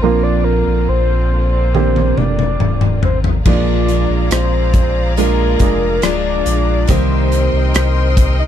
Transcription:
Already playing: string section C4 F4
0.02 sub bass A#1, upright piano A#2 F3 A#3 C4 D4 F4, string section D3 A#3, soft synth lead A#4
0.23 soft synth lead D5
0.44 soft synth lead A#4
0.67 sub bass A#1
0.88 sub bass A#1, soft synth lead C5
1.53 soft synth lead C5
1.74 upright piano A#3 C4 D4 G4, high tom
1.96 high tom
2.17 sub bass F1, soft synth lead D5, mid tom
2.39 mid tom
2.59 sub bass D1, mid tom
2.81 mid tom
3.02 sub bass G#1, soft synth lead C5, floor tom
3.24 floor tom
3.45 sub bass A#1, steel-string acoustic guitar A#2 F3 G#3 D4 F4, upright piano A#2 F3 G#3 A#3 D4 D#4, string section G#4 D5 F5 A#5, soft synth lead D5, kick, crash
3.53 upright piano F4
3.88 steel-string acoustic guitar G#3 D4 F4, closed hi-hat
4.10 sub bass A#1
4.31 sub bass A#1, soft synth lead C5, cross-stick, closed hi-hat
4.74 kick, closed hi-hat
5.16 steel-string acoustic guitar F3 G#3 D4 F4, upright piano G#3 A#3 D4 F4, soft synth lead A#4, closed hi-hat
5.59 sub bass F1, upright piano G#3 A#3 D4 G#4, kick, closed hi-hat
6.02 sub bass D1, steel-string acoustic guitar F3 G#3 D4 F4, soft synth lead D5, cross-stick, closed hi-hat
6.46 sub bass A#1, closed hi-hat
6.87 sub bass C2, steel-string acoustic guitar C3 D#3 A#3 C4 G4, upright piano C3 G3 A#3 C4 D#4 G4, string section A#4 D#5 G5 C6, soft synth lead C5, kick, closed hi-hat
7.32 closed hi-hat
7.53 sub bass C2
7.74 sub bass C2, soft synth lead C5, cross-stick, closed hi-hat
8.17 kick, closed hi-hat
8.40 soft synth lead D#5

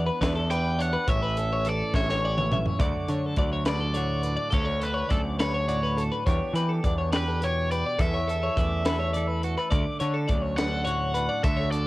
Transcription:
Already playing: clean electric guitar E3 B3 D4
0.06 clean electric guitar B4
0.21 picked electric bass E2, clean electric guitar D4 B4, kick, snare, closed hi-hat
0.36 clean electric guitar A4
0.50 clean electric guitar G4 B4, overdriven electric guitar G5, closed hi-hat
0.79 clean electric guitar D4 C#5, overdriven electric guitar F#5, closed hi-hat
0.93 clean electric guitar B4
1.06 picked electric bass A1, clean electric guitar A2 C#5, overdriven electric guitar E5, kick, closed hi-hat
1.22 clean electric guitar B4
1.37 clean electric guitar C#4 A4, closed hi-hat
1.53 clean electric guitar C#5
1.65 clean electric guitar E3 A4, closed hi-hat
1.69 overdriven electric guitar D5
1.94 picked electric bass A1, clean electric guitar C#4 E5, overdriven electric guitar C#5, kick, snare
2.09 clean electric guitar C#5, snare
2.23 clean electric guitar C#4 D5
2.38 clean electric guitar E4 C#5, mid tom
2.52 clean electric guitar C#4 E5, mid tom
2.66 clean electric guitar C#5, floor tom
2.79 picked electric bass D2, clean electric guitar D3 F#3 A3 D4 F#4 D5, kick, closed hi-hat
3.08 picked electric bass D3, clean electric guitar D4 C#5, closed hi-hat
3.26 clean electric guitar A4
3.36 picked electric bass D2, clean electric guitar F#3 A3 D5, kick, closed hi-hat
3.53 clean electric guitar C#5
3.65 clean electric guitar D4 B4, overdriven electric guitar D5, snare, closed hi-hat
3.80 clean electric guitar A4
3.94 clean electric guitar A2 F#4 C#5, closed hi-hat
4.23 clean electric guitar B4, closed hi-hat
4.27 clean electric guitar D4
4.37 clean electric guitar D5
4.50 picked electric bass D2, clean electric guitar D3 A4, overdriven electric guitar C#5, kick, closed hi-hat
4.65 clean electric guitar C#5
4.80 clean electric guitar D4 A4, overdriven electric guitar B4, closed hi-hat
4.94 clean electric guitar C#5
5.09 picked electric bass D2, clean electric guitar F#3 C#4 D5, overdriven electric guitar A4, kick, closed hi-hat
5.39 clean electric guitar D4 B4, overdriven electric guitar C#5, snare, closed hi-hat
5.54 clean electric guitar C#5
5.68 clean electric guitar A2 F#4 D5, closed hi-hat
5.83 clean electric guitar B4
5.97 clean electric guitar D4 A4, closed hi-hat
6.12 clean electric guitar B4
6.26 picked electric bass E2, clean electric guitar E3 B3 D4 G4 C#5, kick, closed hi-hat
6.54 picked electric bass E3, clean electric guitar G4 B4, closed hi-hat
6.69 clean electric guitar A4
6.84 picked electric bass E2, clean electric guitar B3 D4 D5, kick, closed hi-hat
6.98 clean electric guitar C#5
7.13 clean electric guitar G4 B4, snare, closed hi-hat
7.17 overdriven electric guitar B4
7.28 clean electric guitar A4
7.42 clean electric guitar B2 G4 C#5, overdriven electric guitar C#5, closed hi-hat
7.71 clean electric guitar G4 B4, overdriven electric guitar D5, closed hi-hat
7.86 clean electric guitar D5
7.99 picked electric bass E2, clean electric guitar E3 A4, overdriven electric guitar E5, kick, closed hi-hat
8.14 clean electric guitar C#5
8.27 clean electric guitar A4, closed hi-hat
8.43 clean electric guitar C#5
8.57 picked electric bass E2, clean electric guitar A3 C#4 D5, kick, closed hi-hat
8.85 clean electric guitar A4 B4, snare, closed hi-hat
9.00 clean electric guitar C#5
9.13 clean electric guitar E3 A4 D5, closed hi-hat
9.27 clean electric guitar B4
9.43 clean electric guitar F#4 A4, closed hi-hat
9.57 clean electric guitar A4 B4
9.70 picked electric bass D2, clean electric guitar D3 D5, kick, closed hi-hat
10.00 picked electric bass D3, clean electric guitar D4 C#5, closed hi-hat
10.14 clean electric guitar A4
10.28 picked electric bass D2, clean electric guitar D5, kick, closed hi-hat
10.32 clean electric guitar F#3 C#4
10.42 clean electric guitar C#5
10.57 clean electric guitar D4 B4, overdriven electric guitar F#5, snare, closed hi-hat
10.71 clean electric guitar A4
10.85 clean electric guitar A2 F#4 C#5, closed hi-hat
11.14 clean electric guitar D4 B4, closed hi-hat
11.29 clean electric guitar D5
11.43 picked electric bass D2, clean electric guitar D3 A4, overdriven electric guitar E5, kick, closed hi-hat
11.57 clean electric guitar C#5
11.71 clean electric guitar D4 A4, overdriven electric guitar D5, closed hi-hat

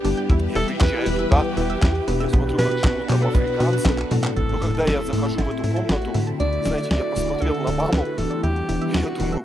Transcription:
Already playing: string machine B3 D4 G4
0.04 analog synth bass G1, tine electric piano G3 B3 E4 G4, synth arpeggio sound D4, open hi-hat
0.17 synth arpeggio sound G5, closed hi-hat
0.30 analog synth bass E2, string machine E3 E4 B4, synth arpeggio sound E4, kick, closed hi-hat
0.55 analog synth bass E1, tine electric piano G3 B3 E4 G4, synth arpeggio sound E4, alto saxophone A4, open hi-hat
0.68 synth arpeggio sound E5, closed hi-hat
0.81 analog synth bass E2, synth arpeggio sound E4, alto saxophone B4, kick, snare, clap, closed hi-hat
1.06 analog synth bass E1, tine electric piano G3 B3 E4 G4, synth arpeggio sound B3, open hi-hat
1.19 synth arpeggio sound E5, closed hi-hat
1.32 analog synth bass E2, synth arpeggio sound E4, alto saxophone G4, kick, snare, closed hi-hat
1.44 closed hi-hat
1.57 analog synth bass E1, tine electric piano G3 B3 E4 G4, synth arpeggio sound E4, alto saxophone G4, open hi-hat
1.70 synth arpeggio sound E5, closed hi-hat
1.82 analog synth bass E2, synth arpeggio sound E4, kick, snare, clap, closed hi-hat
1.95 closed hi-hat
2.08 analog synth bass E1, tine electric piano B2 B3 D4 F#4 B4, synth arpeggio sound B3, open hi-hat
2.20 synth arpeggio sound E5, closed hi-hat
2.33 analog synth bass B1, synth arpeggio sound B3, string machine B3 D4 F#4, kick, closed hi-hat
2.58 analog synth bass B2, tine electric piano B2 B3 D4 F#4 B4, synth arpeggio sound B3, alto saxophone B4, snare, open hi-hat
2.71 synth arpeggio sound B4, closed hi-hat
2.84 analog synth bass B1, synth arpeggio sound B3, kick, snare, clap, closed hi-hat
3.09 analog synth bass B2, tine electric piano B2 B3 D4 F#4 B4, synth arpeggio sound F#3, alto saxophone G4, clap, open hi-hat
3.22 alto saxophone A4, synth arpeggio sound B4, closed hi-hat
3.34 analog synth bass B1, synth arpeggio sound B3, alto saxophone B4, kick, closed hi-hat
3.48 closed hi-hat
3.60 analog synth bass B2, tine electric piano B2 B3 D4 F#4 B4, synth arpeggio sound B3, open hi-hat
3.73 synth arpeggio sound B4, closed hi-hat
3.85 analog synth bass B1, synth arpeggio sound B3, kick, snare, clap, closed hi-hat
3.98 clap, closed hi-hat
4.11 tine electric piano A2 A3 C4 E4 A4, analog synth bass B2, synth arpeggio sound F#3, open hi-hat
4.24 synth arpeggio sound B4, clap, closed hi-hat
4.36 analog synth bass A1, string machine A3 C4 E4, synth arpeggio sound A4, alto saxophone A4, closed hi-hat, impact
4.49 closed hi-hat
4.62 analog synth bass A2, tine electric piano A2 A3 C4 E4 A4, synth arpeggio sound A4, open hi-hat
4.75 synth arpeggio sound A5, closed hi-hat
4.87 analog synth bass A1, synth arpeggio sound A4, alto saxophone A4, snare, closed hi-hat
5.13 tine electric piano A2 A3 C4 E4 A4, analog synth bass A2, synth arpeggio sound E4, open hi-hat
5.25 synth arpeggio sound A5, closed hi-hat
5.38 analog synth bass A1, alto saxophone E4, synth arpeggio sound A4, snare, closed hi-hat
5.51 closed hi-hat
5.64 tine electric piano A2 A3 C4 E4 A4, analog synth bass A2, synth arpeggio sound A4, open hi-hat
5.76 synth arpeggio sound A5, closed hi-hat
5.89 analog synth bass A1, alto saxophone F#4, synth arpeggio sound A4, snare, closed hi-hat
6.02 closed hi-hat
6.14 analog synth bass A2, tine electric piano D3 A3 D4 E4 F#4, synth arpeggio sound E4, open hi-hat
6.27 synth arpeggio sound A5, closed hi-hat
6.40 analog synth bass D2, string machine D3 F#4, synth arpeggio sound D4, alto saxophone D5, closed hi-hat
6.53 closed hi-hat
6.65 analog synth bass D1, tine electric piano D3 A3 D4 E4 F#4, synth arpeggio sound D4, snare, open hi-hat
6.78 synth arpeggio sound D5, closed hi-hat
6.91 analog synth bass D2, synth arpeggio sound D4, alto saxophone D5, snare, closed hi-hat
7.16 analog synth bass D1, tine electric piano D3 A3 D4 E4 F#4, synth arpeggio sound A3, open hi-hat
7.29 synth arpeggio sound D5, closed hi-hat
7.42 analog synth bass D2, synth arpeggio sound D4, alto saxophone A4, closed hi-hat
7.54 closed hi-hat
7.67 analog synth bass D1, tine electric piano D3 A3 D4 E4 F#4, synth arpeggio sound D4, open hi-hat
7.80 synth arpeggio sound D5, closed hi-hat
7.92 analog synth bass D2, synth arpeggio sound D4, alto saxophone B4, snare, closed hi-hat
8.05 closed hi-hat
8.18 analog synth bass D1, tine electric piano E3 B3 D4 E4 G4, synth arpeggio sound A3, alto saxophone A4, open hi-hat
8.30 synth arpeggio sound D5, closed hi-hat
8.43 analog synth bass E2, string machine E3 G3 B3 D4, synth arpeggio sound E4, alto saxophone G4, closed hi-hat
8.56 closed hi-hat
8.69 analog synth bass E1, tine electric piano E3 B3 D4 E4 G4, synth arpeggio sound E4, open hi-hat
8.81 synth arpeggio sound E5, closed hi-hat
8.94 analog synth bass E2, synth arpeggio sound E4, alto saxophone F#4, snare, closed hi-hat
9.20 analog synth bass E1, tine electric piano E3 B3 D4 E4 G4, synth arpeggio sound B3, open hi-hat
9.32 synth arpeggio sound E5, closed hi-hat

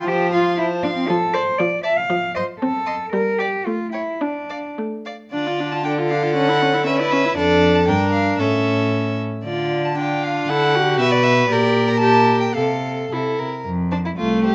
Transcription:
0.07 viola F3, cello G4, violin C5 A5
0.32 cello F4, violin F5 C6
0.58 cello E4, violin C5 A5
0.82 cello D4, violin F5 C6
0.97 cello C4
1.08 viola F3, cello A4
1.33 cello C5, violin D5 A5
1.58 viola F3, cello D5
1.83 violin D5 A5, cello E5
1.97 cello F5
2.10 viola F3
2.35 cello C5, violin D#5 C6
2.61 viola C4, cello A4
2.86 violin D#5 C6
3.12 viola G3, cello A#4
3.39 cello G4, violin D5 G5
3.66 viola A3, cello F4
3.92 cello E4, violin C#5 G5
4.21 cello D4, viola D4
4.50 violin D5 F5
4.79 viola A3
5.05 violin D5 F5
5.32 cello D3, viola D4, violin F4 D5
5.46 viola F4
5.60 viola D4
5.72 viola F4, violin A5
5.85 viola D4, violin A4 G5
5.98 viola F4
6.09 viola D4, violin F5
6.23 viola F4
6.34 viola C#4, violin F#5
6.49 viola E4
6.62 viola C#4
6.73 viola E4
6.86 viola C#4, violin B4 E5
6.99 viola E4, violin D5
7.11 viola C#4, violin E5
7.25 viola E4
7.37 cello F2, viola D4, violin A4 D5
7.75 violin A5
7.88 cello G2, viola D4, violin A#4 G5
8.12 violin F5
8.39 cello A2, viola C#4, violin A4 E5
9.44 cello D3, viola F4, violin D5
9.85 violin A5
9.98 viola D4, violin F4 G5
10.24 violin F5
10.49 cello D3, viola E4, violin A4 F#5
10.75 viola F#4, violin G4
10.99 cello B2, violin B4 E5
11.11 violin D5
11.23 violin E5
11.49 cello A#2, viola G4, violin A#4 D5
11.88 violin A#5
11.99 viola G4, violin A5
12.41 violin G5
12.54 cello C3, viola A4, violin A4 F5
13.11 cello C3, viola E4, violin A4
13.39 violin A#4
13.66 cello F2
13.91 violin D4 C5
14.05 violin E4
14.18 cello C2, viola A3, violin F4
14.43 violin G4 C5

